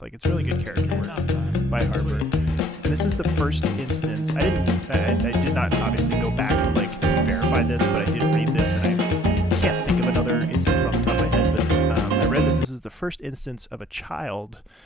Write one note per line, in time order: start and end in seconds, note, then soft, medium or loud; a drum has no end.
0.25 0.61 F1 medium
0.25 0.41 D#3 medium
0.25 closed hi-hat medium
0.25 shekere medium
0.51 0.67 F3 medium
0.51 closed hi-hat soft
0.51 shekere soft
0.65 muted fingered electric bass stroke soft
0.65 closed hi-hat soft
0.77 1.00 F1 medium
0.77 0.86 D#3 medium
0.77 closed hi-hat medium
0.77 shekere medium
0.92 1.07 G3 medium
1.03 closed hi-hat soft
1.03 shekere soft
1.18 1.56 F1 medium
1.18 1.25 F3 medium
1.18 closed hi-hat soft
1.29 1.45 D#3 medium
1.29 closed hi-hat medium
1.29 shekere medium
1.55 1.92 C2 medium
1.55 1.71 F3 medium
1.55 closed hi-hat soft
1.55 shekere soft
1.81 1.89 D#3 medium
1.81 closed hi-hat medium
1.81 shekere medium
1.95 2.19 C#2 medium
1.95 2.11 D#3 medium
2.07 closed hi-hat soft
2.07 shekere soft
2.21 2.29 C3 medium
2.33 2.57 D#2 medium
2.33 2.49 D#3 medium
2.33 kick medium
2.33 closed hi-hat medium
2.33 shekere medium
2.47 kick medium
2.47 snare soft
2.59 2.75 F3 medium
2.59 snare medium
2.59 closed hi-hat soft
2.59 shekere soft
2.74 closed hi-hat soft
2.85 3.09 D#2 medium
2.85 2.93 D#3 medium
2.85 closed hi-hat medium
2.85 shekere medium
3.00 3.15 G3 medium
3.12 kick medium
3.12 closed hi-hat soft
3.12 shekere soft
3.25 3.60 D#2 medium
3.25 3.32 F3 medium
3.25 snare soft
3.25 closed hi-hat soft
3.38 3.53 D#3 medium
3.38 closed hi-hat medium
3.38 shekere medium
3.63 3.76 G2 medium
3.63 3.79 F3 medium
3.63 snare medium
3.63 closed hi-hat soft
3.63 shekere soft
3.78 snare soft
3.78 closed hi-hat soft
3.89 3.99 D#3 medium
3.89 muted fingered electric bass stroke soft
3.89 closed hi-hat medium
3.89 shekere medium
4.03 4.38 D#3 medium
4.03 4.19 D#3 medium
4.15 closed hi-hat soft
4.15 shekere soft
4.30 muted clean electric guitar stroke medium
4.30 closed hi-hat soft
4.40 4.78 F2 medium
4.40 4.58 D#3 medium
4.40 4.57 C4 medium
4.40 4.58 D#4 medium
4.40 4.58 G#4 medium
4.40 kick medium
4.40 closed hi-hat medium
4.40 high conga soft
4.40 shekere medium
4.56 kick medium
4.67 4.83 F3 medium
4.67 snare medium
4.67 closed hi-hat soft
4.67 high conga medium
4.67 shekere soft
4.82 muted fingered electric bass stroke soft
4.82 closed hi-hat soft
4.93 5.17 F2 medium
4.93 5.02 D#3 medium
4.93 5.10 C4 medium
4.93 5.10 G#4 medium
4.93 muted clean electric guitar stroke medium
4.93 closed hi-hat medium
4.93 high conga soft
4.93 shekere medium
5.08 5.24 G3 medium
5.08 high conga medium
5.19 kick medium
5.19 closed hi-hat soft
5.19 high conga medium
5.19 shekere soft
5.33 5.72 F2 medium
5.33 5.42 F3 medium
5.33 5.49 D#4 soft
5.33 5.48 G#4 medium
5.33 closed hi-hat soft
5.45 5.62 D#3 medium
5.45 closed hi-hat medium
5.45 high conga soft
5.45 shekere medium
5.71 6.08 C2 medium
5.71 5.89 F3 medium
5.71 5.88 D#4 medium
5.71 5.88 G#4 medium
5.71 snare medium
5.71 closed hi-hat soft
5.71 shekere soft
5.86 high conga medium
5.98 6.07 D#3 medium
5.98 closed hi-hat medium
5.98 high conga medium
5.98 shekere medium
6.11 6.36 A#1 medium
6.11 6.28 D#3 medium
6.11 6.27 D#4 soft
6.11 6.27 G#4 medium
6.11 high conga medium
6.24 closed hi-hat soft
6.24 shekere soft
6.39 6.46 C3 medium
6.49 6.74 D#2 medium
6.49 6.66 D#3 medium
6.49 6.66 F3 medium
6.49 6.66 C4 medium
6.49 6.67 C#4 medium
6.49 6.67 G4 medium
6.49 kick medium
6.49 closed hi-hat medium
6.49 high conga soft
6.49 shekere medium
6.64 kick medium
6.76 6.92 F3 medium
6.76 snare medium
6.76 closed hi-hat soft
6.76 high conga medium
6.76 shekere soft
6.90 closed hi-hat soft
7.02 7.26 D#2 medium
7.02 7.11 D#3 medium
7.02 7.19 F3 medium
7.02 7.19 C4 medium
7.02 7.19 C#4 medium
7.02 7.19 G4 medium
7.02 closed hi-hat medium
7.02 high conga soft
7.02 shekere medium
7.16 7.33 G3 medium
7.16 high conga medium
7.28 kick medium
7.28 open hi-hat medium
7.28 high conga medium
7.28 shekere soft
7.42 7.77 D#2 medium
7.42 7.50 F3 medium
7.42 7.58 C4 soft
7.42 7.58 C#4 soft
7.42 7.57 G4 medium
7.42 closed hi-hat soft
7.54 7.71 D#3 medium
7.54 closed hi-hat medium
7.54 high conga medium
7.54 shekere medium
7.79 7.93 G2 medium
7.79 7.96 F3 medium
7.79 7.97 F3 medium
7.79 7.96 C4 medium
7.79 7.97 C#4 medium
7.79 7.97 G4 medium
7.79 snare medium
7.79 closed hi-hat soft
7.79 shekere soft
7.94 snare soft
7.94 closed hi-hat soft
7.94 low conga medium
8.06 8.16 D#3 medium
8.06 muted fingered electric bass stroke soft
8.06 closed hi-hat medium
8.06 low conga medium
8.06 shekere medium
8.20 8.56 D#3 medium
8.20 8.37 D#3 medium
8.20 8.36 C4 soft
8.20 8.35 G4 medium
8.20 muted clean electric guitar stroke medium
8.20 low conga medium
8.33 closed hi-hat soft
8.33 low conga medium
8.33 shekere soft
8.47 8.55 C3 medium
8.47 closed hi-hat soft
8.47 low conga medium
8.58 8.82 F2 medium
8.58 8.75 D#3 medium
8.58 8.75 C4 medium
8.58 8.75 D#4 medium
8.58 muted clean electric guitar stroke medium
8.58 kick loud
8.58 crash medium
8.58 high conga soft
8.58 low conga medium
8.58 shekere medium
8.84 9.01 F3 medium
8.84 9.09 F3 medium
8.84 closed hi-hat medium
8.84 high conga medium
8.84 shekere soft
8.99 9.15 D#4 soft
8.99 9.14 G#4 medium
8.99 snare medium
9.11 9.20 D#3 medium
9.11 muted fingered electric bass stroke soft
9.11 closed hi-hat medium
9.11 high conga soft
9.11 shekere medium
9.24 9.36 F2 medium
9.24 9.41 G3 medium
9.24 9.40 D#4 soft
9.24 9.39 G#4 medium
9.24 kick medium
9.24 high conga medium
9.37 9.61 F2 medium
9.37 kick medium
9.37 closed hi-hat medium
9.37 shekere soft
9.51 9.59 F3 medium
9.51 snare medium
9.51 closed hi-hat soft
9.62 9.79 D#3 medium
9.62 9.79 C4 medium
9.62 9.79 D#4 medium
9.62 9.80 G#4 medium
9.62 closed hi-hat medium
9.62 high conga soft
9.62 shekere medium
9.89 10.13 F3 medium
9.89 10.05 F3 medium
9.89 kick medium
9.89 snare medium
9.89 closed hi-hat medium
9.89 shekere soft
10.02 10.18 D#4 soft
10.02 10.17 G#4 medium
10.02 snare soft
10.02 closed hi-hat medium
10.02 high conga medium
10.15 10.24 D#3 medium
10.15 kick medium
10.15 closed hi-hat medium
10.15 high conga medium
10.15 shekere medium
10.30 10.45 D#3 medium
10.30 10.44 D#4 soft
10.30 high conga medium
10.41 closed hi-hat medium
10.41 low conga medium
10.41 shekere soft
10.54 10.66 F2 medium
10.54 10.62 C3 medium
10.54 closed hi-hat soft
10.67 10.80 D#2 loud
10.67 10.82 D#3 medium
10.67 10.83 G3 medium
10.67 10.83 C#4 medium
10.67 10.84 F4 medium
10.67 10.84 C5 medium
10.67 kick medium
10.67 closed hi-hat medium
10.67 high conga soft
10.67 low conga medium
10.67 shekere medium
10.81 11.41 A#1 medium
10.93 11.09 F3 medium
10.93 snare soft
10.93 closed hi-hat soft
10.93 high conga medium
10.93 shekere soft
11.07 11.23 C#4 soft
11.07 11.22 F4 medium
11.07 11.22 C5 medium
11.07 snare medium
11.18 11.28 D#3 medium
11.18 closed hi-hat medium
11.18 high conga soft
11.18 shekere medium
11.32 11.49 G3 medium
11.32 11.48 C#4 soft
11.32 11.48 F4 soft
11.32 11.48 C5 medium
11.32 kick medium
11.32 high conga medium
11.45 11.58 D#2 medium
11.45 kick medium
11.45 closed hi-hat soft
11.45 shekere soft
11.58 11.94 D#2 medium
11.58 11.66 F3 medium
11.58 snare medium
11.69 11.86 D#3 medium
11.69 11.87 G3 medium
11.69 11.87 C#4 medium
11.69 11.87 F4 medium
11.69 11.88 C5 medium
11.69 closed hi-hat medium
11.69 high conga soft
11.69 shekere medium
11.97 12.21 G2 medium
11.97 12.13 F3 medium
11.97 kick medium
11.97 snare medium
11.97 closed hi-hat soft
11.97 shekere soft
12.11 12.26 C#4 soft
12.11 12.26 F4 soft
12.11 12.26 C5 medium
12.11 high conga medium
12.22 12.31 D#3 medium
12.22 kick medium
12.22 closed hi-hat medium
12.22 high conga medium
12.22 shekere medium
12.36 12.65 D#2 medium
12.36 12.52 D#3 medium
12.36 12.53 C#4 soft
12.36 12.52 F4 medium
12.36 12.52 C5 medium
12.36 snare soft
12.36 high conga medium
12.48 closed hi-hat soft
12.48 low conga medium
12.48 shekere soft